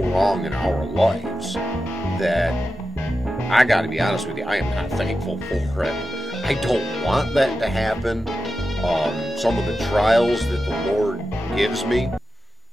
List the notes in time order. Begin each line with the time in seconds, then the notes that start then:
0.03 F#1 A#3 E4 G#4
0.20 A#3 C#4 E4 G#4, muted overdriven electric guitar stroke
0.34 F#3, muted overdriven electric guitar stroke
0.52 A#1 A#3 E4 A#4
0.62 C#2 A#3 C#4 E4 A#4, muted overdriven electric guitar stroke
0.95 F#2 A#3 E4 G#4, muted clean electric guitar stroke
1.13 A#3, muted overdriven electric guitar stroke
1.24 A#3 C#4 E4 G#4, muted clean electric guitar stroke, muted overdriven electric guitar stroke
1.43 F#3, muted overdriven electric guitar stroke
1.55 E3 A#3 C#4 E4 G#4 A#4, muted fingered electric bass stroke
1.74 E2, muted overdriven electric guitar stroke
1.86 A#3 E4 G#4, muted clean electric guitar stroke
2.04 F#2
2.16 F#3, muted overdriven electric guitar stroke
2.35 A#1 A#3, muted overdriven electric guitar stroke
2.47 B1 A3 B3 D#4 G#4
2.67 muted overdriven electric guitar stroke
2.77 F#3, muted overdriven electric guitar stroke
2.95 D#2 A3 D#4 G#4, muted clean electric guitar stroke
3.07 B1 B3, muted overdriven electric guitar stroke
3.25 A3 C#4 D#4 G#4
3.38 B2 A3 D#4 G#4, muted clean electric guitar stroke
3.57 B3, muted overdriven electric guitar stroke
3.69 A2 A3 C#4 D#4 G#4, muted overdriven electric guitar stroke
3.88 A3, muted overdriven electric guitar stroke
3.99 B2 F#3 A3 C#4 D#4 G#4
4.19 muted overdriven electric guitar stroke
4.30 muted clean electric guitar stroke, muted overdriven electric guitar stroke
4.49 muted overdriven electric guitar stroke
4.60 B1 A3 D#4 G#4
4.78 E1 C#4, muted overdriven electric guitar stroke
4.91 F#1 A#3 C#4 E4 G#4
5.10 muted overdriven electric guitar stroke
5.22 F#3, muted overdriven electric guitar stroke
5.40 A#3 E4 A#4, muted clean electric guitar stroke, muted fingered electric bass stroke
5.52 C#2 A#3, muted overdriven electric guitar stroke
5.82 A#3 C#4 E4 G#4 A#4, muted clean electric guitar stroke
6.01 A#3, muted overdriven electric guitar stroke
6.13 muted overdriven electric guitar stroke, muted clean electric guitar stroke
6.32 F#3 C5, muted overdriven electric guitar stroke
6.43 A1 E3 A#3 E4 G#4
6.55 C#5
6.61 A#3 C#4 E4 G#4, muted overdriven electric guitar stroke
6.74 A#3 E4 G#4 C5, muted clean electric guitar stroke
6.94 A#4
7.04 A#1 F#3, muted overdriven electric guitar stroke
7.23 E1 A#3, muted overdriven electric guitar stroke
7.34 A#3 C#4 E4 G#4
7.55 muted overdriven electric guitar stroke
7.66 F#1 F#3, muted overdriven electric guitar stroke
7.84 A#3 E4 G#4, muted clean electric guitar stroke
7.96 E1 A#3, muted overdriven electric guitar stroke
8.26 A#3 C#4 E4 G#4 A4, muted clean electric guitar stroke
8.30 G#4
8.45 A#3 A#4, muted overdriven electric guitar stroke
8.58 F#1, muted overdriven electric guitar stroke
8.76 F#3, muted overdriven electric guitar stroke
8.88 E3 A#3 E4 G#4
9.05 A#3 C#4 E4 G#4 C#5, muted overdriven electric guitar stroke
9.19 muted clean electric guitar stroke, muted overdriven electric guitar stroke
9.38 muted overdriven electric guitar stroke
9.49 A#1 F#3 A#3 E4 G#4 C5
9.67 E1 A#3, muted overdriven electric guitar stroke
9.79 F#1 A#3 C#4 E4 G#4 A#4
9.98 A#4, muted overdriven electric guitar stroke
10.10 F#3, muted overdriven electric guitar stroke
10.28 A#3 E4 A#4, muted fingered electric bass stroke
10.40 C#2 A#3, muted overdriven electric guitar stroke
10.70 A#3 C#4 E4 G#4
10.89 A#3, muted overdriven electric guitar stroke
11.02 muted overdriven electric guitar stroke, muted clean electric guitar stroke
11.19 F#3, muted overdriven electric guitar stroke
11.32 A1 E3 A#3 E4 G#4
11.50 A#3 C#4 E4 F#4, muted overdriven electric guitar stroke
11.63 A3 D#4 G4, muted clean electric guitar stroke
11.75 A#3 E4 G#4
11.82 G#4 C#5
11.93 A#1 F#3 A#4 E5, muted overdriven electric guitar stroke
12.11 A#1 A#3 C#5 F#5, muted overdriven electric guitar stroke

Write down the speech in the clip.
wrong in our lives that I got to be honest with you, I am not thankful for it. I don't want that to happen. Um, some of the trials that the Lord gives me,